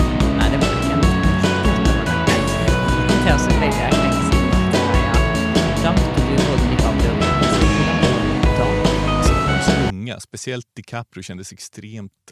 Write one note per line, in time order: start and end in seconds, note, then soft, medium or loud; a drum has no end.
0.00 0.20 B2 medium
0.00 0.20 D#3 medium
0.00 0.20 F#3 medium
0.00 0.20 B3 medium
0.00 0.21 D#4 medium
0.00 0.62 D#5 loud
0.11 0.20 B1 medium
0.20 0.39 C#2 medium
0.20 0.40 C#3 medium
0.20 0.40 G#3 medium
0.20 0.41 C#4 loud
0.20 0.41 E4 medium
0.20 kick medium
0.20 closed hi-hat medium
0.41 0.60 G#1 medium
0.41 0.61 C#3 medium
0.41 0.61 G#3 medium
0.41 0.62 C#4 medium
0.41 0.62 E4 medium
0.41 kick medium
0.41 closed hi-hat medium
0.61 0.71 G#1 medium
0.61 0.81 C#3 medium
0.61 0.82 G#3 medium
0.61 0.83 C#4 medium
0.61 0.83 E4 medium
0.61 1.01 E5 medium
0.61 snare loud
0.61 closed hi-hat medium
0.72 0.91 B1 medium
0.82 1.02 C#3 medium
0.82 1.02 G#3 medium
0.82 1.03 C#4 medium
0.82 1.03 E4 medium
0.82 closed hi-hat medium
0.93 1.02 E2 medium
1.02 1.22 F#2 medium
1.02 1.23 F#3 medium
1.02 1.24 A3 medium
1.02 1.24 C#4 medium
1.02 1.25 F#4 loud
1.02 1.44 C#5 medium
1.02 kick loud
1.02 closed hi-hat medium
1.23 1.70 F#2 medium
1.23 1.43 F#3 medium
1.23 1.43 A3 medium
1.23 1.45 C#4 medium
1.23 1.45 F#4 medium
1.23 kick medium
1.23 closed hi-hat soft
1.43 1.64 F#3 medium
1.43 1.64 A3 medium
1.43 1.65 C#4 medium
1.43 1.65 F#4 medium
1.43 1.64 B4 medium
1.43 snare loud
1.43 closed hi-hat medium
1.64 1.84 F#3 medium
1.64 1.85 A3 medium
1.64 1.85 C#4 medium
1.64 1.85 F#4 medium
1.64 2.06 C#5 medium
1.64 kick medium
1.64 closed hi-hat medium
1.75 1.84 A#1 medium
1.85 2.04 A1 medium
1.85 2.06 A2 loud
1.85 2.07 E3 medium
1.85 2.07 A3 medium
1.85 2.07 C#4 medium
1.85 2.08 E4 medium
1.85 kick loud
1.85 closed hi-hat medium
2.06 2.25 E2 medium
2.06 2.25 A2 medium
2.06 2.26 E3 medium
2.06 2.27 A3 medium
2.06 2.27 C#4 medium
2.06 2.28 E4 medium
2.06 2.27 B4 medium
2.06 closed hi-hat medium
2.27 2.36 E2 medium
2.27 2.46 A2 medium
2.27 2.47 E3 loud
2.27 2.48 A3 medium
2.27 2.48 C#4 loud
2.27 2.48 E4 medium
2.27 2.67 C#5 medium
2.27 snare medium
2.27 closed hi-hat medium
2.37 2.55 F#1 medium
2.47 2.67 A2 medium
2.47 2.67 E3 medium
2.47 2.67 A3 medium
2.47 2.67 C#4 medium
2.47 2.68 E4 medium
2.47 closed hi-hat medium
2.58 2.67 A#1 medium
2.68 2.86 B1 medium
2.68 2.87 B2 medium
2.68 2.88 D#3 medium
2.68 2.88 F#3 medium
2.68 2.89 B3 medium
2.68 2.89 D#4 medium
2.68 3.08 B4 medium
2.68 kick loud
2.68 closed hi-hat medium
2.88 3.35 B1 medium
2.88 3.07 B2 medium
2.88 3.08 D#3 medium
2.88 3.08 F#3 medium
2.88 3.09 B3 medium
2.88 3.09 D#4 medium
2.88 kick medium
2.88 closed hi-hat medium
3.08 3.28 B2 medium
3.08 3.29 D#3 medium
3.08 3.28 F#3 medium
3.08 3.29 B3 medium
3.08 3.30 D#4 medium
3.08 3.47 B4 medium
3.08 snare loud
3.08 closed hi-hat medium
3.29 3.49 B2 medium
3.29 3.49 D#3 medium
3.29 3.49 F#3 medium
3.29 3.49 B3 medium
3.29 3.50 D#4 medium
3.29 kick medium
3.29 closed hi-hat medium
3.40 3.49 B1 medium
3.49 3.69 C#2 medium
3.49 3.70 C#3 medium
3.49 3.70 G#3 medium
3.49 3.70 C#4 loud
3.49 3.71 E4 loud
3.49 3.93 G#4 medium
3.49 kick loud
3.49 closed hi-hat medium
3.70 3.89 G#1 medium
3.70 3.90 C#3 medium
3.70 3.91 G#3 medium
3.70 3.91 C#4 medium
3.70 3.92 E4 medium
3.70 closed hi-hat medium
3.91 4.00 G#1 medium
3.91 4.11 C#3 medium
3.91 4.12 G#3 medium
3.91 4.12 C#4 loud
3.91 4.13 E4 medium
3.91 4.33 E5 medium
3.91 snare loud
3.91 closed hi-hat medium
4.01 4.20 B1 medium
4.12 4.31 C#3 medium
4.12 4.31 G#3 medium
4.12 4.31 C#4 medium
4.12 4.32 E4 medium
4.12 closed hi-hat medium
4.22 4.31 E2 medium
4.31 4.51 F#2 medium
4.31 4.50 F#3 medium
4.31 4.51 A3 loud
4.31 4.52 C#4 medium
4.31 4.52 F#4 medium
4.31 4.75 C#5 medium
4.31 kick loud
4.31 closed hi-hat medium
4.51 4.99 F#2 medium
4.51 4.70 F#3 medium
4.51 4.71 A3 medium
4.51 4.71 C#4 medium
4.51 4.72 F#4 medium
4.51 kick medium
4.51 closed hi-hat medium
4.71 4.92 F#3 medium
4.71 4.93 A3 medium
4.71 4.93 C#4 medium
4.71 4.93 F#4 medium
4.71 4.95 B4 medium
4.71 snare loud
4.71 closed hi-hat medium
4.94 5.13 F#3 medium
4.94 5.13 A3 medium
4.94 5.13 C#4 medium
4.94 5.14 F#4 medium
4.94 5.14 C#5 medium
4.94 kick medium
4.94 closed hi-hat medium
5.04 5.13 F#2 medium
5.12 5.33 A1 medium
5.12 5.33 A2 medium
5.12 5.33 E3 medium
5.12 5.34 A3 medium
5.12 5.34 C#4 loud
5.12 5.35 E4 loud
5.12 7.17 C#5 medium
5.12 kick loud
5.12 closed hi-hat medium
5.34 5.53 E2 medium
5.34 5.54 A2 medium
5.34 5.54 E3 medium
5.34 5.54 A3 medium
5.34 5.55 C#4 medium
5.34 5.55 E4 medium
5.34 closed hi-hat medium
5.55 5.65 E2 medium
5.55 5.75 A2 medium
5.55 5.75 E3 medium
5.55 5.76 A3 medium
5.55 5.76 C#4 loud
5.55 5.77 E4 loud
5.55 snare loud
5.55 closed hi-hat medium
5.66 5.85 F#1 medium
5.76 5.96 A2 medium
5.76 5.96 E3 medium
5.76 5.96 A3 medium
5.76 5.97 C#4 medium
5.76 5.97 E4 medium
5.76 closed hi-hat medium
5.87 5.96 A1 medium
5.97 6.16 B1 loud
5.97 6.16 B2 medium
5.97 6.16 D#3 medium
5.97 6.17 F#3 medium
5.97 6.17 B3 medium
5.97 6.18 D#4 medium
5.97 kick loud
5.97 closed hi-hat medium
6.17 6.64 B1 medium
6.17 6.37 B2 medium
6.17 6.37 D#3 medium
6.17 6.38 F#3 medium
6.17 6.38 B3 medium
6.17 6.38 D#4 medium
6.17 kick medium
6.17 closed hi-hat medium
6.38 6.57 B2 medium
6.38 6.57 D#3 medium
6.38 6.58 F#3 medium
6.38 6.58 B3 medium
6.38 6.58 D#4 medium
6.38 snare loud
6.38 closed hi-hat medium
6.58 6.78 B2 medium
6.58 6.78 D#3 medium
6.58 6.79 F#3 medium
6.58 6.79 B3 medium
6.58 6.79 D#4 medium
6.58 kick medium
6.58 closed hi-hat medium
6.69 6.79 B1 medium
6.79 6.98 C#2 medium
6.79 6.99 C#3 medium
6.79 6.99 G#3 medium
6.79 7.00 C#4 loud
6.79 7.00 E4 medium
6.79 kick medium
6.79 closed hi-hat medium
6.99 7.18 D#2 medium
6.99 7.19 C#3 medium
6.99 7.20 G#3 medium
6.99 7.20 C#4 medium
6.99 7.20 E4 medium
6.99 kick medium
6.99 closed hi-hat medium
7.20 7.30 E2 medium
7.20 7.38 E3 loud
7.20 7.39 G#3 medium
7.20 7.40 B3 loud
7.20 7.41 E4 loud
7.20 7.63 E5 medium
7.20 snare medium
7.31 7.49 C#2 medium
7.39 7.60 E3 medium
7.39 7.60 G#3 medium
7.39 7.61 B3 medium
7.39 7.61 E4 medium
7.39 snare medium
7.51 7.60 A1 medium
7.51 snare medium
7.61 7.83 G#1 loud
7.61 7.81 G#2 medium
7.61 7.81 D#3 medium
7.61 7.81 G#3 medium
7.61 7.79 B3 medium
7.61 7.79 D#4 loud
7.61 8.47 C#5 medium
7.61 kick loud
7.61 crash loud
7.80 8.04 D#2 medium
7.80 8.24 G#2 medium
7.80 7.99 D#3 medium
7.80 8.01 G#3 medium
7.80 8.02 B3 medium
7.80 8.02 D#4 medium
8.00 8.12 F#1 medium
8.00 8.43 D#3 medium
8.00 8.23 G#3 medium
8.00 8.21 B3 medium
8.00 8.20 D#4 medium
8.00 snare loud
8.00 open hi-hat soft
8.21 8.32 F#1 medium
8.21 8.65 G#3 medium
8.21 8.63 B3 medium
8.21 8.61 D#4 medium
8.43 8.81 G#1 medium
8.43 9.09 B4 medium
8.43 kick loud
8.43 open hi-hat soft
8.62 8.85 G#3 medium
8.62 8.85 B3 medium
8.62 8.86 D#4 medium
8.84 9.22 G#1 medium
8.84 9.24 D#3 medium
8.84 9.07 G#3 medium
8.84 9.05 B3 medium
8.84 9.03 D#4 medium
8.84 snare loud
8.84 open hi-hat soft
9.04 9.26 G#3 medium
9.04 9.25 B3 medium
9.04 9.24 D#4 medium
9.04 9.26 D#5 medium
9.24 9.35 F#1 medium
9.24 9.47 F#2 medium
9.24 9.47 C#3 medium
9.24 9.46 F#3 medium
9.24 9.45 A3 loud
9.24 9.44 C#4 loud
9.24 9.48 E5 loud
9.24 kick loud
9.24 open hi-hat medium
9.45 9.56 C#2 medium
9.45 9.89 F#2 medium
9.45 9.65 C#3 medium
9.45 9.66 F#3 medium
9.45 9.68 A3 medium
9.45 9.68 C#4 medium
9.45 9.90 F#5 medium
9.66 9.86 C#2 medium
9.66 9.90 C#3 medium
9.66 9.89 F#3 medium
9.66 9.88 A3 medium
9.66 9.86 C#4 medium
9.66 snare loud
9.66 open hi-hat medium